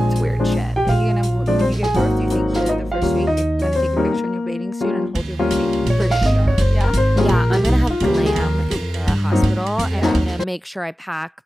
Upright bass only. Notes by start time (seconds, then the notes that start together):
Already playing: A#1
0.87 A#1
1.94 G#1
3.02 D#2
5.15 D#2
5.50 C#2
5.85 A#1
6.21 G#1
6.58 F#1
6.93 G#1
7.28 A#1
7.65 C2
7.87 muted upright bass stroke
8.01 C#2
8.35 D#2
8.71 F2
9.07 G2
9.43 G#2
9.78 F2
10.14 D#2